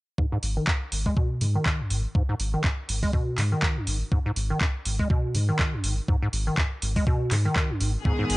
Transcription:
0.18 acid bass G#2, kick
0.32 acid bass G#2
0.43 analog synth bass G#1, open hi-hat
0.57 acid bass D#3
0.67 acid bass F#2, kick, clap
0.92 analog synth bass G#1, open hi-hat
1.06 acid bass G#3, kick
1.17 acid bass B2, kick
1.41 analog synth bass G#2, acid bass D#3, open hi-hat
1.55 acid bass D#3
1.66 kick, clap
1.80 acid bass F#2
1.90 analog synth bass G#1, acid bass G#2, open hi-hat
2.15 acid bass G#2, kick
2.29 acid bass G#2
2.40 analog synth bass G#1, open hi-hat
2.54 acid bass D#3
2.64 acid bass F#2, kick, clap
2.89 analog synth bass G#1, open hi-hat
3.03 acid bass G#3, kick, open hi-hat
3.13 acid bass B2, kick
3.38 analog synth bass G#2, acid bass D#3, clap, open hi-hat
3.52 acid bass D#3
3.63 kick, clap
3.77 acid bass F#2
3.87 analog synth bass G#1, acid bass G#2, open hi-hat
4.12 acid bass G#2, kick
4.26 acid bass G#2
4.36 analog synth bass G#1, open hi-hat
4.50 acid bass D#3
4.61 acid bass F#2, kick, clap
4.85 analog synth bass G#1, open hi-hat
4.99 acid bass G#3, kick
5.10 acid bass B2, kick
5.35 analog synth bass G#2, acid bass D#3, open hi-hat
5.49 acid bass D#3
5.59 kick, clap
5.73 acid bass F#2
5.84 analog synth bass G#1, acid bass G#2, open hi-hat
6.08 acid bass G#2, kick
6.22 acid bass G#2
6.33 analog synth bass G#1, open hi-hat
6.47 acid bass D#3
6.58 acid bass F#2, kick, clap
6.82 analog synth bass G#1, open hi-hat
6.96 acid bass G#3, kick, open hi-hat
7.07 acid bass B2, kick
7.31 analog synth bass G#2, acid bass D#3, clap, open hi-hat
7.45 acid bass D#3
7.56 kick, clap
7.70 acid bass F#2
7.80 analog synth bass G#1, acid bass G#2, open hi-hat
8.05 acid bass G#2, string section D#3 G#3 B3 G#4, kick
8.19 acid bass G#2
8.30 analog synth bass G#1, open hi-hat

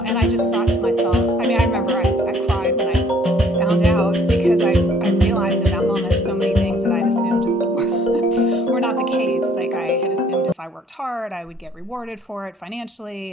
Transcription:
Already playing: kalimba F5 G#5
0.07 kalimba A#3 A#4, shekere
0.22 kalimba F4 F5, shekere
0.39 kalimba D5 G5
0.53 kalimba F4, shekere
0.67 kalimba D#5, shekere
0.84 kalimba A#4
0.98 kalimba F4 D5 F5, shekere
1.13 kalimba A#3 D5, shekere
1.28 kalimba A#4 G#5
1.43 kalimba C4 C5, shekere
1.58 kalimba C4 A#5, shekere
1.74 kalimba G5
1.88 kalimba C4 C5, shekere
2.04 kalimba G4 G5, shekere
2.19 kalimba G#4 D#5
2.34 kalimba G4, shekere
2.49 kalimba F5, shekere
2.65 kalimba C5
2.79 kalimba G4 D#5 G5, shekere
2.94 kalimba C4 D#5, shekere
3.09 kalimba C5 A#5
3.24 kalimba F3 D5, shekere
3.39 kalimba F3 D#5, shekere
3.54 kalimba C5
3.69 kalimba F3 F4, shekere
3.84 kalimba C4 C5, shekere
3.98 kalimba G#4 D5
4.14 kalimba C4, shekere
4.29 kalimba A#4, shekere
4.45 kalimba F4
4.60 kalimba C4 G#4 C5, shekere
4.74 kalimba F3 G#4, shekere
4.89 kalimba F4 D#5
5.04 kalimba G3 G4, shekere
5.21 kalimba G3 F5, shekere
5.36 kalimba D5
5.50 kalimba G3 G4, shekere
5.65 kalimba D4 D5, shekere
5.80 kalimba D#4 A#4
5.96 kalimba D4, shekere
6.10 kalimba C5, shekere
6.25 kalimba G4
6.40 kalimba D4 A#4 D5, shekere
6.55 kalimba G3 A#4, shekere
6.70 kalimba G4 F5
6.85 kalimba A#3 G#4
7.01 kalimba A#3 G5
7.16 kalimba F5 A#5
7.31 kalimba A#3 A#4
7.47 kalimba F4
7.60 kalimba D5
7.78 kalimba F4
7.92 kalimba F5
8.06 kalimba A#4
8.23 kalimba F4 F5
8.37 kalimba A#3 F5
8.52 kalimba A#4 D#5
8.67 kalimba C4 C5
8.82 kalimba C4 G#5
8.97 kalimba G5 C6
9.12 kalimba C4 C5
9.27 kalimba G4
9.42 kalimba D#5
9.57 kalimba G4
9.73 kalimba G5
9.89 kalimba C5
10.03 kalimba G4 G5
10.18 kalimba C4 G5
10.33 kalimba C5 F5
10.48 kalimba F3 D5

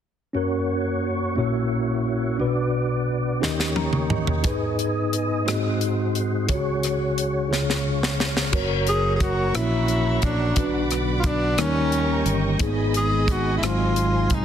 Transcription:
0.33 tine electric piano F#2 C#4 F#4 A#4, tonewheel organ A#3 C#4 F#4 C#5
1.35 tine electric piano A#1 A#2 A#3 C#4 E4 F#4 C#5, tonewheel organ E4
2.38 tine electric piano B1 B2 D4 F#4 B4, tonewheel organ B3 D4 F#4 D5
3.40 tine electric piano D#2 D#3 C#4 D#4 G4 A#4 D#5, tonewheel organ A#3 D#4 G4 C#5, snare
3.60 snare
3.76 tine electric piano A#5, high tom
3.93 mid tom
4.10 tine electric piano D#5, mid tom
4.27 floor tom
4.43 tine electric piano G#2 D#4 G#4 B4, tonewheel organ B3 G#4 D#5, kick, closed hi-hat
4.79 closed hi-hat
5.13 closed hi-hat
5.45 tine electric piano G#2 A#3 D#4 F#4 G#4 D#5, tonewheel organ G#3 D#4 F#4 C5, cross-stick, closed hi-hat
5.51 tine electric piano C4
5.81 closed hi-hat
6.15 closed hi-hat
6.47 tine electric piano C#2 C#3 F4 G#4 C#5, tonewheel organ C#4 C#5, kick, closed hi-hat
6.54 tine electric piano F#4
6.83 cross-stick, closed hi-hat
7.18 closed hi-hat
7.49 tine electric piano C#2 C#3 F4 G#4 C#5, tonewheel organ F4, snare
7.70 snare
8.03 snare
8.20 snare
8.37 snare
8.52 fingered electric bass F#1, tonewheel organ F#3 A#3 A#4 C#5, tine electric piano F#4 A#4 C#5, string section C#5 F#5 A#5 C#6, kick, crash
8.87 tenor saxophone G#4, closed hi-hat
9.16 tenor saxophone G#4
9.20 tenor saxophone F#4, kick, closed hi-hat
9.53 fingered electric bass A#1, tine electric piano A#2 A#3 C#4 E4 F#4 C#5, tonewheel organ E3 F#4, tenor saxophone E4, string section E5 A#5, cross-stick, closed hi-hat
9.88 closed hi-hat
10.22 fingered electric bass A#1, tenor saxophone D4, kick, closed hi-hat
10.55 fingered electric bass B1, tine electric piano B2 C#4 F#4 B4, tonewheel organ D3 F#3 B3, string section D5 B5 D6, kick, closed hi-hat
10.62 tine electric piano D4
10.91 cross-stick, closed hi-hat
11.19 tenor saxophone F4
11.24 tenor saxophone D4, kick, closed hi-hat
11.58 fingered electric bass D#2, tonewheel organ D#3 A#3 C#4 G4, tine electric piano D#3 G3 A#3 C#4 D#4 A#4, tenor saxophone C#4, string section D#5 G5 A#5 C#6, cross-stick, closed hi-hat
11.92 closed hi-hat
12.26 fingered electric bass G1, closed hi-hat
12.58 fingered electric bass G#1, tine electric piano G#2 A#3 D#4 G#4, tonewheel organ G#3 B3 G#4, string section B5 D#6, kick, closed hi-hat
12.63 tine electric piano B3, string section G#5
12.94 tenor saxophone G#4, closed hi-hat
13.28 tenor saxophone F#4, kick, closed hi-hat
13.58 tonewheel organ F#3 C4, tine electric piano G#3 C4, tenor saxophone E4
13.62 fingered electric bass G#1, tine electric piano G#2 F#3 D#4 C5, string section C6, cross-stick, closed hi-hat
13.66 tenor saxophone F4
13.96 closed hi-hat
14.30 fingered electric bass C2, kick, closed hi-hat
14.34 tenor saxophone D#4

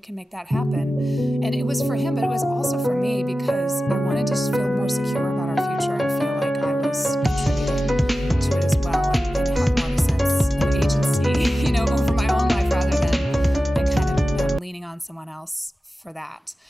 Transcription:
0.50 tine electric piano C#3 A3, felt piano F#5
0.55 felt piano F#4, tine electric piano F#4 G#4
0.75 felt piano D4 D5
0.96 felt piano C#4 C#5
1.17 felt piano B3 B4
1.80 felt piano C#4 C#5
2.22 felt piano F#4 F#5
2.42 felt piano F4 F5
2.63 felt piano C#4 C#5
2.84 felt piano B3 B4
3.48 felt piano C#4 C#5
3.86 tine electric piano C#3 G#3
3.90 felt piano C#4 C#5, tine electric piano F4 G#4
4.10 felt piano D4 D5
4.31 felt piano C#4 C#5
4.53 felt piano B3 B4
5.15 felt piano C#4 C#5
5.57 felt piano F#4 F#5
5.78 felt piano F4 F5
6.00 felt piano C#4 C#5
6.20 felt piano D4 D5
6.42 felt piano C#4 C#5
6.62 felt piano C#4 C#5
6.83 felt piano D4 D5
7.05 felt piano C#4 C#5
7.22 808-style bass F#1, tine electric piano C#3 A3, felt piano F#4 F#5, kick, closed hi-hat, crash
7.27 tine electric piano F#4 G#4
7.36 closed hi-hat
7.46 808-style bass F#1, felt piano D4 D5, kick, closed hi-hat
7.57 closed hi-hat
7.67 felt piano C#4 C#5, closed hi-hat
7.78 closed hi-hat
7.88 felt piano B3 B4, closed hi-hat
7.99 808-style bass F#1, kick, closed hi-hat
8.09 snare, clap, closed hi-hat
8.20 808-style bass G#1
8.30 808-style bass F#2, kick, closed hi-hat
8.41 closed hi-hat
8.51 felt piano C#4 C#5, closed hi-hat
8.62 closed hi-hat
8.72 808-style bass F#1, kick
8.83 closed hi-hat
8.93 felt piano F#4 F#5, closed hi-hat
9.04 closed hi-hat
9.13 808-style bass F#1, felt piano F4 F5, kick, snare, clap, closed hi-hat
9.25 closed hi-hat
9.35 felt piano C#4 C#5, closed hi-hat
9.46 closed hi-hat
9.56 808-style bass F#2, felt piano B3 B4, closed hi-hat, open hi-hat
9.67 808-style bass F#1, kick, closed hi-hat
9.77 snare, clap, closed hi-hat
9.98 808-style bass F#2, kick, closed hi-hat
10.09 kick, closed hi-hat
10.19 felt piano C#4 C#5, closed hi-hat
10.30 closed hi-hat
10.40 808-style bass F#1, kick
10.51 closed hi-hat
10.58 808-style bass C#2, tine electric piano C#3 G#3, felt piano C#5, kick, closed hi-hat
10.63 felt piano C#4, tine electric piano F4 G#4
10.72 closed hi-hat
10.82 808-style bass C#3, felt piano D4 D5, kick, closed hi-hat
10.93 closed hi-hat
11.03 felt piano C#4 C#5, closed hi-hat
11.14 808-style bass F2, closed hi-hat
11.24 felt piano B3 B4, closed hi-hat
11.35 808-style bass C#2, kick, closed hi-hat
11.45 snare, clap, closed hi-hat
11.66 808-style bass C#2, kick, closed hi-hat
11.77 closed hi-hat
11.87 felt piano C#4 C#5, closed hi-hat
11.97 closed hi-hat
12.08 808-style bass C#2, kick
12.18 closed hi-hat
12.29 felt piano F#4 F#5, closed hi-hat
12.39 closed hi-hat
12.50 808-style bass C#2, felt piano F4 F5, kick, snare, clap, closed hi-hat
12.60 closed hi-hat
12.71 felt piano C#4 C#5, closed hi-hat
12.81 closed hi-hat
12.91 felt piano D4 D5, closed hi-hat, open hi-hat
12.97 closed hi-hat
13.02 808-style bass C#2, kick, closed hi-hat
13.08 closed hi-hat
13.13 felt piano C#4 C#5, snare, clap
13.23 808-style bass C#3
13.34 808-style bass C#2, felt piano C#4 C#5, kick, closed hi-hat
13.44 kick, closed hi-hat
13.54 felt piano D4 D5, closed hi-hat
13.65 closed hi-hat
13.76 808-style bass C#2, felt piano C#4 C#5, kick
13.86 closed hi-hat
13.92 tine electric piano C#3, closed hi-hat
13.96 808-style bass F#1, tine electric piano A3 F#4, felt piano F#4 F#5, kick, closed hi-hat
14.00 tine electric piano G#4, closed hi-hat
14.07 closed hi-hat
14.17 808-style bass F#1, felt piano D4 D5, kick, closed hi-hat
14.28 closed hi-hat
14.39 felt piano C#4 C#5, closed hi-hat
14.49 closed hi-hat

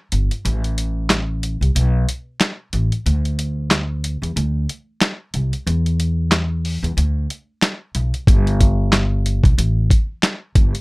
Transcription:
0.12 upright bass G1, closed hi-hat
0.31 closed hi-hat
0.45 upright bass A1, closed hi-hat
0.64 closed hi-hat
0.78 closed hi-hat
1.10 snare, clap, closed hi-hat
1.43 closed hi-hat
1.61 upright bass C2, closed hi-hat
1.75 upright bass B1, closed hi-hat
2.09 closed hi-hat
2.40 snare, clap, closed hi-hat
2.73 upright bass A1, closed hi-hat
2.92 closed hi-hat
3.06 upright bass D2, closed hi-hat
3.25 closed hi-hat
3.39 closed hi-hat
3.71 snare, clap, closed hi-hat
4.04 closed hi-hat
4.22 upright bass E2, closed hi-hat
4.36 upright bass D2, closed hi-hat
4.69 closed hi-hat
5.01 snare, clap, closed hi-hat
5.34 upright bass C2, closed hi-hat
5.53 closed hi-hat
5.67 upright bass E2, closed hi-hat
5.86 closed hi-hat
6.00 closed hi-hat
6.32 snare, clap, closed hi-hat
6.65 open hi-hat
6.83 upright bass E2, closed hi-hat
6.97 upright bass D2, closed hi-hat
7.30 closed hi-hat
7.62 snare, clap, closed hi-hat
7.95 upright bass B1, closed hi-hat
8.14 closed hi-hat
8.27 upright bass G1, kick, closed hi-hat
8.47 closed hi-hat
8.61 kick, closed hi-hat
8.92 snare, clap, closed hi-hat
9.26 closed hi-hat
9.44 upright bass B1, kick, closed hi-hat
9.58 upright bass A1, closed hi-hat
9.90 kick, closed hi-hat
10.23 snare, clap, closed hi-hat
10.55 upright bass G1, kick, closed hi-hat
10.75 closed hi-hat

